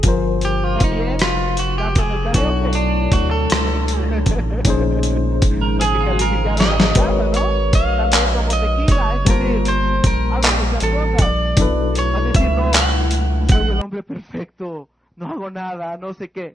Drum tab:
HH |x-x-x-x-x-x-|x-x-x-x-x-x-|x-x-x-x-x-x-|x-x-x-x-x-x-|
CP |------------|------------|------------|------x-----|
SD |------r-----|------r-----|----------oo|------------|
BD |o---o-----o-|o---o-----o-|o---o-------|o---o-----o-|

HH |x-x-x-x-x-x-|x-x-x-x-x-x-|
CP |------x-----|------x-----|
SD |------------|------------|
BD |o---o-----o-|o---o-----o-|